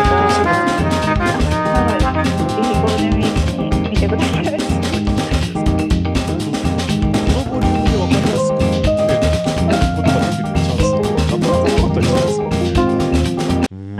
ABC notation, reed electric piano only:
X:1
M:4/4
L:1/16
Q:"Swing 16ths" 1/4=123
K:Fm
V:1 name="Reed electric piano"
z16 | z12 c4 | z16 | z8 z2 e2 f2 g2 |
z4 [=Bc]4 e e6 [=ef]- | [=ef]2 [ef]4 z2 (3[=Bc]2 A2 _B2 (3F2 [=Bc]2 A2 | (3B2 F2 [=Bc]2 (3A2 _B2 F2 [CF]8 |]
V:2 name="Reed electric piano"
[A,B,EG] z2 [A,B,EG]3 z2 [A,B,EG]3 z2 [A,B,EG]3- | [A,B,EG] z2 [A,B,EB]3 z2 [A,B,EG]3 z2 [A,B,EG]3- | [A,B,EG] z2 [A,B,EG]3 z2 [A,B,EG]3 z2 [A,B,EG]3- | [A,B,EG] z2 [A,B,EG]3 z2 [A,B,EG]3 z2 [A,B,EG]3 |
z2 [E,G,A,B,]6 z8 | z2 [E,G,A,B,]8- [E,G,A,B,]2 [E,G,A,B,]2 z2 | [E,G,A,B,]16 |]